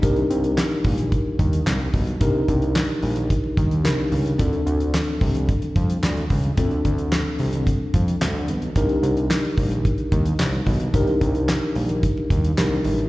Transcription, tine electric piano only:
X:1
M:4/4
L:1/8
Q:1/4=110
K:Cdor
V:1 name="Tine electric piano"
[DEGB]8 | [DEGB]6 [DEGB]2 | [CDFA]8 | [CDFA]8 |
[DEGB]8 | [DEGB]6 [DEGB]2 |]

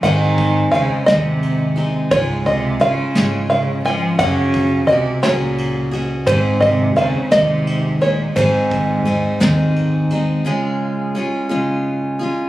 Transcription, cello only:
X:1
M:6/8
L:1/8
Q:3/8=58
K:Db
V:1 name="Cello" clef=bass
E,2 D, C,2 z | A,, C, D,2 D, F, | D,2 C, B,,2 z | A,, C, D, C,2 B,, |
A,,4 z2 | z6 |]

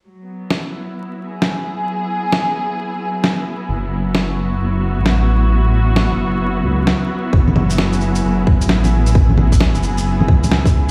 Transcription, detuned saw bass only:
X:1
M:4/4
L:1/16
Q:"Swing 16ths" 1/4=132
K:F#m
V:1 name="Detuned saw bass" clef=bass
z16 | z16 | F,,,8 F,,,3 A,,,4- A,,,- | A,,,4- A,,, F,,,4- F,,, C,,2 z4 |
F,,,8 F,,,3 A,,,4- A,,,- | A,,,4- A,,, F,,,4- F,,, C,,6 |]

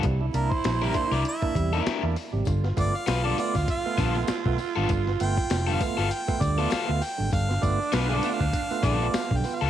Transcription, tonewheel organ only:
X:1
M:4/4
L:1/16
Q:"Swing 16ths" 1/4=99
K:Gmix
V:1 name="Tonewheel organ"
[C,G,] [DE] [_B,DE] z [DE] [C,G,] [B,DE] z2 [B,DE] [C,G,] [B,DE] z [B,DE] z [C,G,] | [G,,D,] [B,F] [A,B,F] z [B,F] [G,,D,] [A,B,F] z2 [A,B,F] [G,,D,] [A,B,F] z [A,B,F] z [G,,D,] | [G,,D,] [B,F] [A,B,F] z [B,F] [G,,D,] [A,B,F] z2 [A,B,F] [G,,D,] [A,B,F] z [A,B,F] z [G,,D,] | [G,,D,] [B,F] [A,B,F] z [B,F] [G,,D,] [A,B,F] z2 [A,B,F] [G,,D,] [A,B,F] [B,F] [G,,D,] [B,F] z |]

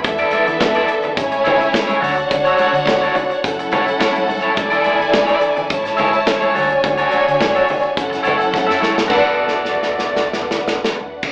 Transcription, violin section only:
X:1
M:4/4
L:1/8
Q:1/4=106
K:Bdor
V:1 name="Violin section"
[B,Ae]4 [Ecg]3 [Dcf]- | [Dcf]4 [CAf]4 | [Edg]4 [Eca]3 [Dcg]- | [Dcg]4 [CAf]4 |
[DBf]8 |]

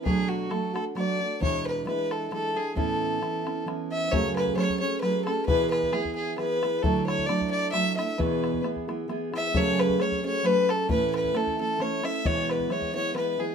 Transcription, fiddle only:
X:1
M:3/4
L:1/16
Q:"Swing" 1/4=133
K:Emix
V:1 name="Fiddle"
G2 F2 A2 A2 d4 | c2 B2 B2 A2 A2 G2 | A8 z2 e2 | c2 B2 c2 c2 B2 A2 |
B2 B2 G2 G2 B3- B/2 B/2 | A2 c2 d2 d2 e2 e2 | B4 z6 e2 | c2 B2 c2 c2 B2 A2 |
B2 B2 A2 A2 c2 e2 | c2 B2 c2 c2 B2 G2 |]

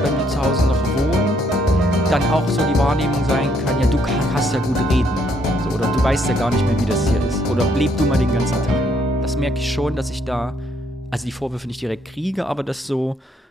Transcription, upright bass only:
X:1
M:4/4
L:1/16
Q:1/4=111
K:Cm
V:1 name="Upright bass" clef=bass
C,,3 G,, C,,3 C,, G,,3 G,, F,,4 | B,,,3 D,, B,,,3 B,,, D,,3 D,, B,,,4 | =A,,,3 A,,, A,,,3 A,,, A,,,3 A,,, A,,,4 | G,,,3 D,, G,,,3 G,,, D,,3 D,, =B,,,4 |
C,,16- | C,,16 |]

